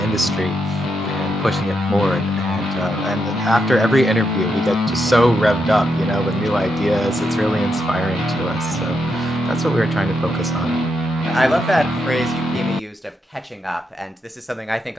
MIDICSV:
0, 0, Header, 1, 3, 480
1, 0, Start_track
1, 0, Key_signature, 1, "minor"
1, 0, Tempo, 769231
1, 158, Time_signature, 4, 2, 24, 8
1, 7984, End_track
2, 0, Start_track
2, 0, Title_t, "Distorted electric guitar"
2, 0, Program_c, 0, 30
2, 0, Note_on_c, 0, 40, 78
2, 0, Note_on_c, 0, 47, 81
2, 0, Note_on_c, 0, 52, 86
2, 147, Note_off_c, 0, 40, 0
2, 153, Note_off_c, 0, 47, 0
2, 159, Note_off_c, 0, 52, 0
2, 161, Note_on_c, 0, 43, 101
2, 173, Note_on_c, 0, 50, 109
2, 182, Note_on_c, 0, 55, 113
2, 519, Note_off_c, 0, 55, 0
2, 521, Note_on_c, 0, 55, 78
2, 537, Note_off_c, 0, 50, 0
2, 544, Note_on_c, 0, 50, 67
2, 636, Note_off_c, 0, 43, 0
2, 643, Note_on_c, 0, 43, 97
2, 650, Note_off_c, 0, 50, 0
2, 658, Note_on_c, 0, 50, 98
2, 662, Note_off_c, 0, 55, 0
2, 665, Note_on_c, 0, 55, 105
2, 881, Note_off_c, 0, 43, 0
2, 888, Note_on_c, 0, 43, 83
2, 893, Note_off_c, 0, 50, 0
2, 900, Note_on_c, 0, 50, 87
2, 907, Note_off_c, 0, 55, 0
2, 910, Note_on_c, 0, 55, 75
2, 1004, Note_off_c, 0, 50, 0
2, 1004, Note_off_c, 0, 55, 0
2, 1237, Note_on_c, 0, 55, 74
2, 1244, Note_off_c, 0, 43, 0
2, 1258, Note_on_c, 0, 50, 66
2, 1360, Note_on_c, 0, 43, 83
2, 1362, Note_off_c, 0, 50, 0
2, 1370, Note_on_c, 0, 50, 85
2, 1377, Note_off_c, 0, 55, 0
2, 1380, Note_on_c, 0, 55, 86
2, 1480, Note_off_c, 0, 50, 0
2, 1484, Note_off_c, 0, 55, 0
2, 1596, Note_off_c, 0, 43, 0
2, 1604, Note_on_c, 0, 43, 89
2, 1614, Note_on_c, 0, 50, 94
2, 1624, Note_on_c, 0, 55, 109
2, 1718, Note_off_c, 0, 55, 0
2, 1721, Note_on_c, 0, 55, 76
2, 1736, Note_off_c, 0, 50, 0
2, 1743, Note_on_c, 0, 50, 68
2, 1833, Note_off_c, 0, 43, 0
2, 1841, Note_on_c, 0, 43, 79
2, 1846, Note_off_c, 0, 50, 0
2, 1853, Note_on_c, 0, 50, 83
2, 1858, Note_off_c, 0, 55, 0
2, 1860, Note_on_c, 0, 55, 82
2, 2067, Note_off_c, 0, 43, 0
2, 2073, Note_off_c, 0, 50, 0
2, 2082, Note_on_c, 0, 45, 100
2, 2092, Note_off_c, 0, 55, 0
2, 2095, Note_on_c, 0, 52, 101
2, 2103, Note_on_c, 0, 57, 108
2, 2437, Note_off_c, 0, 57, 0
2, 2444, Note_on_c, 0, 57, 80
2, 2457, Note_off_c, 0, 52, 0
2, 2465, Note_on_c, 0, 52, 68
2, 2552, Note_off_c, 0, 45, 0
2, 2559, Note_on_c, 0, 45, 93
2, 2563, Note_off_c, 0, 52, 0
2, 2570, Note_on_c, 0, 52, 95
2, 2575, Note_off_c, 0, 57, 0
2, 2582, Note_on_c, 0, 57, 102
2, 2795, Note_off_c, 0, 45, 0
2, 2803, Note_on_c, 0, 45, 76
2, 2806, Note_off_c, 0, 52, 0
2, 2812, Note_off_c, 0, 57, 0
2, 2814, Note_on_c, 0, 52, 79
2, 2819, Note_on_c, 0, 57, 86
2, 2916, Note_off_c, 0, 57, 0
2, 2923, Note_off_c, 0, 52, 0
2, 3028, Note_off_c, 0, 45, 0
2, 3038, Note_on_c, 0, 40, 95
2, 3049, Note_on_c, 0, 47, 97
2, 3060, Note_on_c, 0, 52, 108
2, 3151, Note_off_c, 0, 52, 0
2, 3159, Note_on_c, 0, 52, 72
2, 3172, Note_off_c, 0, 47, 0
2, 3179, Note_on_c, 0, 47, 65
2, 3270, Note_off_c, 0, 40, 0
2, 3278, Note_on_c, 0, 40, 82
2, 3282, Note_off_c, 0, 47, 0
2, 3289, Note_on_c, 0, 47, 82
2, 3293, Note_off_c, 0, 52, 0
2, 3300, Note_on_c, 0, 52, 90
2, 3397, Note_off_c, 0, 52, 0
2, 3400, Note_off_c, 0, 47, 0
2, 3508, Note_off_c, 0, 40, 0
2, 3515, Note_on_c, 0, 40, 92
2, 3531, Note_on_c, 0, 47, 103
2, 3541, Note_on_c, 0, 52, 104
2, 3635, Note_off_c, 0, 52, 0
2, 3643, Note_on_c, 0, 52, 70
2, 3658, Note_off_c, 0, 47, 0
2, 3666, Note_on_c, 0, 47, 55
2, 3750, Note_off_c, 0, 40, 0
2, 3758, Note_on_c, 0, 40, 84
2, 3764, Note_off_c, 0, 47, 0
2, 3771, Note_on_c, 0, 47, 81
2, 3773, Note_off_c, 0, 52, 0
2, 3781, Note_on_c, 0, 52, 89
2, 3985, Note_off_c, 0, 40, 0
2, 3992, Note_off_c, 0, 47, 0
2, 3997, Note_off_c, 0, 52, 0
2, 4001, Note_on_c, 0, 40, 98
2, 4010, Note_on_c, 0, 47, 112
2, 4021, Note_on_c, 0, 52, 113
2, 4353, Note_off_c, 0, 52, 0
2, 4355, Note_on_c, 0, 52, 75
2, 4369, Note_off_c, 0, 47, 0
2, 4376, Note_on_c, 0, 47, 71
2, 4471, Note_off_c, 0, 40, 0
2, 4474, Note_on_c, 0, 40, 87
2, 4480, Note_off_c, 0, 47, 0
2, 4487, Note_on_c, 0, 47, 98
2, 4493, Note_off_c, 0, 52, 0
2, 4495, Note_on_c, 0, 52, 113
2, 4711, Note_off_c, 0, 40, 0
2, 4714, Note_on_c, 0, 40, 83
2, 4720, Note_off_c, 0, 47, 0
2, 4727, Note_on_c, 0, 47, 78
2, 4733, Note_off_c, 0, 52, 0
2, 4736, Note_on_c, 0, 52, 76
2, 4844, Note_off_c, 0, 52, 0
2, 4847, Note_off_c, 0, 47, 0
2, 5077, Note_off_c, 0, 40, 0
2, 5080, Note_on_c, 0, 52, 79
2, 5101, Note_on_c, 0, 47, 62
2, 5196, Note_on_c, 0, 40, 89
2, 5203, Note_off_c, 0, 47, 0
2, 5210, Note_on_c, 0, 47, 82
2, 5212, Note_off_c, 0, 52, 0
2, 5219, Note_on_c, 0, 52, 95
2, 5321, Note_off_c, 0, 52, 0
2, 5325, Note_off_c, 0, 47, 0
2, 5432, Note_off_c, 0, 40, 0
2, 5440, Note_on_c, 0, 40, 100
2, 5450, Note_on_c, 0, 47, 96
2, 5460, Note_on_c, 0, 52, 108
2, 5551, Note_off_c, 0, 52, 0
2, 5558, Note_on_c, 0, 52, 83
2, 5572, Note_off_c, 0, 47, 0
2, 5580, Note_on_c, 0, 47, 63
2, 5669, Note_off_c, 0, 40, 0
2, 5676, Note_on_c, 0, 40, 78
2, 5678, Note_off_c, 0, 47, 0
2, 5686, Note_off_c, 0, 52, 0
2, 5686, Note_on_c, 0, 47, 87
2, 5693, Note_on_c, 0, 52, 93
2, 5915, Note_off_c, 0, 40, 0
2, 5922, Note_on_c, 0, 40, 92
2, 5926, Note_off_c, 0, 47, 0
2, 5933, Note_on_c, 0, 47, 107
2, 5934, Note_off_c, 0, 52, 0
2, 5941, Note_on_c, 0, 52, 114
2, 6273, Note_off_c, 0, 52, 0
2, 6281, Note_on_c, 0, 52, 77
2, 6297, Note_off_c, 0, 47, 0
2, 6304, Note_on_c, 0, 47, 63
2, 6397, Note_off_c, 0, 40, 0
2, 6405, Note_on_c, 0, 40, 101
2, 6410, Note_off_c, 0, 47, 0
2, 6417, Note_off_c, 0, 52, 0
2, 6417, Note_on_c, 0, 47, 99
2, 6424, Note_on_c, 0, 52, 103
2, 6625, Note_off_c, 0, 40, 0
2, 6632, Note_on_c, 0, 40, 79
2, 6635, Note_off_c, 0, 47, 0
2, 6642, Note_on_c, 0, 47, 83
2, 6645, Note_off_c, 0, 52, 0
2, 6653, Note_on_c, 0, 52, 90
2, 6753, Note_off_c, 0, 52, 0
2, 6759, Note_off_c, 0, 47, 0
2, 6995, Note_off_c, 0, 40, 0
2, 6996, Note_on_c, 0, 52, 80
2, 7019, Note_on_c, 0, 47, 64
2, 7107, Note_on_c, 0, 40, 85
2, 7110, Note_off_c, 0, 47, 0
2, 7117, Note_on_c, 0, 47, 85
2, 7120, Note_off_c, 0, 52, 0
2, 7128, Note_on_c, 0, 52, 95
2, 7223, Note_off_c, 0, 52, 0
2, 7227, Note_off_c, 0, 47, 0
2, 7340, Note_off_c, 0, 40, 0
2, 7347, Note_on_c, 0, 40, 95
2, 7360, Note_on_c, 0, 47, 108
2, 7368, Note_on_c, 0, 52, 109
2, 7454, Note_off_c, 0, 52, 0
2, 7462, Note_on_c, 0, 52, 70
2, 7474, Note_off_c, 0, 47, 0
2, 7481, Note_on_c, 0, 47, 63
2, 7575, Note_off_c, 0, 40, 0
2, 7583, Note_on_c, 0, 40, 75
2, 7589, Note_off_c, 0, 47, 0
2, 7595, Note_off_c, 0, 52, 0
2, 7596, Note_on_c, 0, 47, 86
2, 7603, Note_on_c, 0, 52, 85
2, 7815, Note_off_c, 0, 40, 0
2, 7822, Note_off_c, 0, 47, 0
2, 7822, Note_on_c, 0, 43, 106
2, 7825, Note_off_c, 0, 52, 0
2, 7837, Note_on_c, 0, 50, 106
2, 7845, Note_on_c, 0, 55, 113
2, 7984, Note_off_c, 0, 43, 0
2, 7984, Note_off_c, 0, 50, 0
2, 7984, Note_off_c, 0, 55, 0
2, 7984, End_track
3, 0, Start_track
3, 0, Title_t, "Muted distorted electric guitar strokes"
3, 1007, Note_on_c, 9, 29, 56
3, 1069, Note_off_c, 9, 29, 0
3, 1486, Note_on_c, 9, 29, 55
3, 1549, Note_off_c, 9, 29, 0
3, 2924, Note_on_c, 9, 29, 50
3, 2986, Note_off_c, 9, 29, 0
3, 3405, Note_on_c, 9, 29, 53
3, 3467, Note_off_c, 9, 29, 0
3, 4851, Note_on_c, 9, 29, 51
3, 4913, Note_off_c, 9, 29, 0
3, 5328, Note_on_c, 9, 29, 60
3, 5391, Note_off_c, 9, 29, 0
3, 6761, Note_on_c, 9, 29, 54
3, 6823, Note_off_c, 9, 29, 0
3, 7230, Note_on_c, 9, 29, 61
3, 7293, Note_off_c, 9, 29, 0
3, 7984, End_track
0, 0, End_of_file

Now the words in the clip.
industry and pushing it forward. And uh, and after every interview, we get just so revved up, you know, with new ideas. It's really inspiring to us. So that's what we were trying to focus on. I love that phrase Yukimi used of catching up, and this is something I think